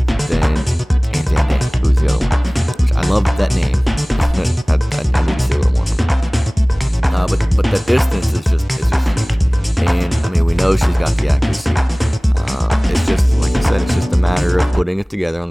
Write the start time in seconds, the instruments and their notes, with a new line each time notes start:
0.08 sub bass F#1, acid bass A2, snare, closed hi-hat, cabasa
0.19 acid bass D3, cross-stick, open hi-hat, cabasa
0.32 sub bass F#1, acid bass B2, snare, closed hi-hat, cabasa
0.43 acid bass D4, kick, clap, closed hi-hat, cabasa
0.56 acid bass F#3, cross-stick, snare, open hi-hat, cabasa
0.67 sub bass E2, acid bass B2, open hi-hat, cabasa
0.79 acid bass B2, closed hi-hat, cabasa
0.90 acid bass B3, kick, cross-stick, closed hi-hat, cabasa
1.03 acid bass A2, closed hi-hat, cabasa
1.14 acid bass D3, finger snap, open hi-hat, cabasa
1.26 sub bass B1, acid bass B2, kick, cross-stick, closed hi-hat, cabasa
1.37 acid bass D4, kick, clap, closed hi-hat, cabasa
1.50 sub bass B1, acid bass F#3, snare, clap, closed hi-hat
1.61 acid bass B2, cross-stick, open hi-hat, cabasa
1.74 sub bass B1, acid bass B2, finger snap, closed hi-hat, cabasa
1.85 sub bass B1, acid bass B2, kick, closed hi-hat, cabasa
1.97 acid bass A2, cross-stick, closed hi-hat, cabasa
2.08 acid bass D3, open hi-hat, cabasa
2.21 sub bass F#1, acid bass B2, snare, closed hi-hat, cabasa
2.32 acid bass D4, kick, cross-stick, clap, closed hi-hat, cabasa
2.45 acid bass F#3, snare, closed hi-hat, cabasa
2.55 sub bass E2, acid bass B2, snare, open hi-hat, cabasa
2.68 acid bass B2, cross-stick, closed hi-hat, cabasa
2.79 acid bass B3, kick, closed hi-hat, cabasa
2.92 sub bass A1, acid bass A2, cabasa
3.03 sub bass B1, acid bass D3, finger snap, cross-stick, open hi-hat, cabasa
3.15 acid bass B2, closed hi-hat, cabasa
3.26 acid bass D4, kick, clap, closed hi-hat, cabasa
3.39 sub bass B1, acid bass F#3, cross-stick, clap, closed hi-hat
3.50 acid bass B2, open hi-hat, cabasa
3.63 acid bass B2, finger snap, closed hi-hat, cabasa
3.74 acid bass B2, kick, cross-stick, closed hi-hat, cabasa
3.86 sub bass F#1, acid bass A2, snare, closed hi-hat, cabasa
3.97 acid bass D3, open hi-hat, cabasa
4.10 sub bass F#1, acid bass B2, cross-stick, snare, closed hi-hat, cabasa
4.21 acid bass D4, kick, clap, closed hi-hat, cabasa
4.33 acid bass F#3, snare, open hi-hat, cabasa
4.44 sub bass E2, acid bass B2, open hi-hat, cabasa
4.57 acid bass B2, closed hi-hat, cabasa
4.68 acid bass B3, kick, closed hi-hat, cabasa
4.81 acid bass A2, cross-stick, closed hi-hat, cabasa
4.92 acid bass D3, finger snap, open hi-hat, cabasa
5.04 sub bass B1, acid bass B2, kick, closed hi-hat, cabasa
5.15 acid bass D4, kick, cross-stick, clap, closed hi-hat, cabasa
5.28 acid bass F#3, snare, clap, closed hi-hat
5.39 sub bass B1, acid bass B2, open hi-hat, cabasa
5.52 sub bass D2, acid bass B2, finger snap, cross-stick, closed hi-hat, cabasa
5.63 sub bass A1, acid bass A2, kick, cross-stick, closed hi-hat, cabasa
5.75 acid bass G2, closed hi-hat, cabasa
5.86 acid bass A2, open hi-hat, cabasa
5.99 sub bass E2, acid bass A2, cross-stick, snare, closed hi-hat, cabasa
6.10 acid bass C4, kick, clap, closed hi-hat, cabasa
6.22 acid bass E3, snare, closed hi-hat, cabasa
6.33 sub bass D2, acid bass A2, cross-stick, snare, open hi-hat, cabasa
6.46 acid bass A2, closed hi-hat, cabasa
6.57 acid bass A3, kick, closed hi-hat, cabasa
6.70 sub bass G1, acid bass G2, cross-stick, cabasa
6.81 sub bass A1, acid bass C3, finger snap, open hi-hat, cabasa
6.93 acid bass A2, closed hi-hat, cabasa
7.04 acid bass C4, kick, cross-stick, clap, closed hi-hat, cabasa
7.17 sub bass A1, acid bass E3, clap, closed hi-hat
7.28 acid bass A2, open hi-hat, cabasa
7.41 acid bass A2, finger snap, cross-stick, closed hi-hat, cabasa
7.51 acid bass A2, kick, closed hi-hat, cabasa
7.64 acid bass G2, sub bass A2, snare, closed hi-hat, cabasa
7.75 acid bass A2, cross-stick, open hi-hat, cabasa
7.88 sub bass E2, acid bass A2, snare, closed hi-hat, cabasa
7.99 acid bass C4, kick, clap, closed hi-hat, cabasa
8.11 acid bass E3, cross-stick, snare, open hi-hat, cabasa
8.22 sub bass D2, acid bass A2, open hi-hat, cabasa
8.35 acid bass A2, closed hi-hat, cabasa
8.46 acid bass A3, kick, cross-stick, closed hi-hat, cabasa
8.59 acid bass G2, closed hi-hat, cabasa
8.70 acid bass C3, finger snap, open hi-hat, cabasa
8.82 sub bass A1, acid bass A2, kick, cross-stick, closed hi-hat, cabasa
8.93 acid bass C4, kick, clap, closed hi-hat, cabasa
9.06 sub bass A1, acid bass E3, snare, clap, closed hi-hat
9.17 acid bass A2, cross-stick, open hi-hat, cabasa
9.30 sub bass A1, acid bass A2, finger snap, closed hi-hat, cabasa
9.40 sub bass A1, acid bass A2, kick, closed hi-hat, cabasa
9.53 acid bass G2, cross-stick, closed hi-hat, cabasa
9.64 acid bass A2, open hi-hat, cabasa
9.77 sub bass E2, acid bass A2, snare, closed hi-hat, cabasa
9.88 acid bass C4, kick, cross-stick, clap, closed hi-hat, cabasa
10.00 acid bass E3, snare, closed hi-hat, cabasa
10.11 sub bass D2, acid bass A2, snare, open hi-hat, cabasa
10.24 acid bass A2, cross-stick, closed hi-hat, cabasa
10.35 acid bass A3, kick, closed hi-hat, cabasa
10.48 sub bass G1, acid bass G2, cabasa
10.59 sub bass A1, acid bass C3, finger snap, cross-stick, open hi-hat, cabasa
10.71 acid bass A2, closed hi-hat, cabasa
10.82 acid bass C4, kick, clap, closed hi-hat, cabasa
10.95 sub bass A1, acid bass E3, cross-stick, clap, closed hi-hat
11.06 acid bass A2, open hi-hat, cabasa
11.19 acid bass A2, finger snap, closed hi-hat, cabasa
11.30 acid bass A2, kick, cross-stick, closed hi-hat, cabasa
11.42 acid bass G2, sub bass A2, snare, closed hi-hat, cabasa
11.53 acid bass A2, open hi-hat, cabasa
11.66 sub bass E2, acid bass A2, cross-stick, snare, closed hi-hat, cabasa
11.77 acid bass C4, kick, clap, closed hi-hat, cabasa
11.89 acid bass E3, snare, open hi-hat, cabasa
12.00 sub bass D2, acid bass A2, cross-stick, snare, open hi-hat, cabasa
12.13 acid bass A2, closed hi-hat, cabasa
12.24 acid bass A3, kick, closed hi-hat, cabasa
12.37 acid bass G2, cross-stick, closed hi-hat, cabasa
12.47 acid bass A3, finger snap, open hi-hat, cabasa
12.60 acid bass E3, kick, closed hi-hat, cabasa
12.71 acid bass A3, kick, cross-stick, clap, closed hi-hat, cabasa
12.84 sub bass G1, acid bass E3, snare, closed hi-hat, cabasa
12.95 sub bass E2, acid bass G2, snare, open hi-hat, cabasa
13.07 sub bass A1, acid bass A3, snare, closed hi-hat, cabasa
13.18 sub bass B1, acid bass B2, analog synth pad F#3 B3 D4 A4, kick, cross-stick, closed hi-hat, crash, cabasa
13.31 acid bass A2, closed hi-hat, cabasa
13.42 acid bass B2, open hi-hat, cabasa
13.55 sub bass F#1, acid bass B2, cross-stick, snare, closed hi-hat, cabasa
13.66 acid bass D4, kick, clap, closed hi-hat, cabasa
13.78 acid bass F#3, snare, closed hi-hat, cabasa
13.89 sub bass E2, acid bass B2, cross-stick, snare, open hi-hat, cabasa
14.02 acid bass B2, closed hi-hat, cabasa
14.13 acid bass B3, kick, closed hi-hat, cabasa
14.26 sub bass A1, acid bass A2, cross-stick, cabasa
14.37 sub bass B1, acid bass D3, finger snap, open hi-hat, cabasa
14.49 acid bass B2, closed hi-hat, cabasa
14.60 acid bass D4, kick, cross-stick, clap, closed hi-hat, cabasa
14.73 sub bass B1, acid bass F#3, clap, closed hi-hat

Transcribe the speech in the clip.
than Anne Van Dam, who's the other one, which I love that name. I, I, I, need to see a little more from her. Uh, but but the distance is just is just huge, and I mean we know she's got the accuracy. Um, it's just like I said, it's just a matter of putting it together on